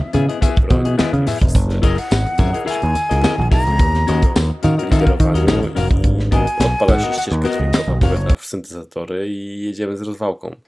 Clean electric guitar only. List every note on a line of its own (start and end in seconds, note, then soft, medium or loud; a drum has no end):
0.01 muted clean electric guitar stroke medium
0.13 0.25 B3 medium
0.13 0.25 E4 medium
0.13 0.25 G#4 medium
0.13 0.25 E5 medium
0.29 0.39 B3 soft
0.29 0.39 E4 medium
0.29 0.39 G#4 medium
0.29 0.39 D#5 medium
0.41 0.56 B3 medium
0.41 0.56 E4 medium
0.41 0.56 G#4 medium
0.41 0.56 E5 loud
0.70 muted clean electric guitar stroke soft
0.85 0.96 B3 medium
0.85 0.95 E4 medium
0.85 0.95 G#4 medium
0.85 0.95 D#5 medium
0.98 1.12 B3 loud
0.98 1.12 E4 loud
0.98 1.12 G#4 medium
0.98 1.12 D#5 loud
1.13 muted clean electric guitar stroke soft
1.26 1.37 B3 medium
1.26 1.38 E4 medium
1.26 1.38 G#4 medium
1.26 1.38 E5 medium
1.42 muted clean electric guitar stroke soft
1.82 1.96 E4 loud
1.82 1.96 G#4 loud
1.82 1.97 A#4 medium
1.82 1.97 D#5 loud
2.11 muted clean electric guitar stroke soft
2.26 muted clean electric guitar stroke soft
2.38 2.50 E4 medium
2.38 2.50 G#4 medium
2.38 2.50 A#4 medium
2.38 2.50 E5 medium
2.53 2.64 E4 medium
2.53 2.64 G#4 medium
2.53 2.63 A#4 medium
2.53 2.63 D#5 medium
2.66 2.80 E4 medium
2.66 2.80 G#4 medium
2.66 2.81 A#4 medium
2.66 2.81 E5 loud
2.95 muted clean electric guitar stroke soft
3.09 3.20 E4 medium
3.09 3.20 G#4 medium
3.09 3.20 A#4 medium
3.09 3.19 D#5 medium
3.22 3.37 E4 medium
3.22 3.37 G#4 medium
3.22 3.37 A#4 medium
3.22 3.36 D#5 medium
3.37 muted clean electric guitar stroke soft
3.51 3.62 E4 medium
3.51 3.62 G#4 medium
3.51 3.62 A#4 medium
3.51 3.63 E5 medium
3.66 muted clean electric guitar stroke soft
4.07 4.21 C#4 medium
4.07 4.21 F#4 loud
4.07 4.22 A#4 medium
4.07 4.22 D#5 medium
4.35 muted clean electric guitar stroke soft
4.50 muted clean electric guitar stroke medium
4.63 4.74 C#4 medium
4.63 4.74 F#4 medium
4.63 4.75 A#4 medium
4.63 4.75 F5 medium
4.78 4.89 C#4 medium
4.78 4.88 F#4 medium
4.78 4.88 A#4 medium
4.78 4.88 D#5 medium
4.91 5.12 C#4 medium
4.91 5.12 F#4 medium
4.91 5.12 A#4 medium
4.91 5.13 F5 medium
5.19 muted clean electric guitar stroke soft
5.34 5.45 C#4 medium
5.34 5.45 F#4 medium
5.34 5.45 A#4 medium
5.34 5.44 D#5 medium
5.47 5.61 C#4 medium
5.47 5.62 F#4 medium
5.47 5.62 A#4 medium
5.47 5.61 D#5 medium
5.62 muted clean electric guitar stroke soft
5.75 5.87 C#4 medium
5.75 5.87 F#4 medium
5.75 5.87 A#4 medium
5.75 5.87 F5 medium
5.90 muted clean electric guitar stroke soft
6.31 6.46 B3 medium
6.31 6.46 F#4 medium
6.31 6.46 A#4 medium
6.31 6.46 D#5 medium
6.60 muted clean electric guitar stroke soft
6.75 muted clean electric guitar stroke soft
7.03 7.16 B3 medium
7.03 7.16 F#4 medium
7.03 7.16 A#4 medium
7.03 7.16 D#5 medium
7.31 muted clean electric guitar stroke soft
7.44 7.58 B3 medium
7.44 7.59 F#4 medium
7.44 7.59 A#4 medium
7.44 7.59 D#5 medium
7.60 muted clean electric guitar stroke medium
7.73 muted clean electric guitar stroke soft
8.01 8.12 B3 medium
8.01 8.13 F#4 medium
8.01 8.13 A#4 medium
8.01 8.13 F5 medium
8.16 muted clean electric guitar stroke soft